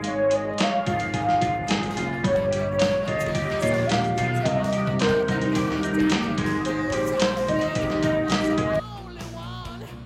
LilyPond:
<<
  \new Staff \with { instrumentName = "Soft synth lead" } { \time 4/4 \key aes \major \tempo 4 = 109 des''8 ees''8 f''2~ f''8 r8 | des''8 des''4 ees''8 ees''8 des''8 f''4 | ees''4 bes'4 r2 | c''16. des''32 c''4 ees''4 ees''4. | }
  \new Staff \with { instrumentName = "Clean electric guitar" } { \time 4/4 \key aes \major aes8 aes'8 des''8 f'8 aes'8 f'8 aes'8 f'8 | g8 g'8 des''8 f'8 g'8 f'8 g'8 f'8 | c8 g'8 c''8 ees'8 g'8 ees'8 g'8 aes8 | aes8 g'8 c''8 ees'8 g'8 ees'8 g'8 aes8 | }
  \new Staff \with { instrumentName = "Analog synth bass" } { \clef bass \time 4/4 \key aes \major aes,,4~ aes,,16 r16 aes,,4. aes,,8 ges,,8 | g,,4~ g,,16 r16 g,,4 bes,,8 bes,,8 ces,8 | c,4~ c,16 r16 c,4. ees,8 aes,,8~ | aes,,4~ aes,,16 r16 aes,,4. aes,,8 aes,,8 | }
  \new DrumStaff \with { instrumentName = "Drums" } \drummode { \time 4/4 hh8 hh8 <hh sn>8 <hh bd>16 hh16 <hh bd>16 sn16 <hh bd>8 <hh sn>16 hh16 hh8 | <hh bd>8 hh8 <hh sn>8 <hh bd>16 hh16 <hh bd>16 sn16 <hh bd>8 <hh sn>16 hh16 hh8 | <hh bd>8 hh16 bd16 <hh sn>8 <hh bd>16 hh16 <hh bd>16 sn16 hh8 <hh sn>16 hh16 <hh bd>8 | hh8 hh8 <hh sn>8 <hh bd>16 hh16 <hh bd>16 sn16 <hh bd>8 <hh sn>16 hh16 <hh bd>8 | }
>>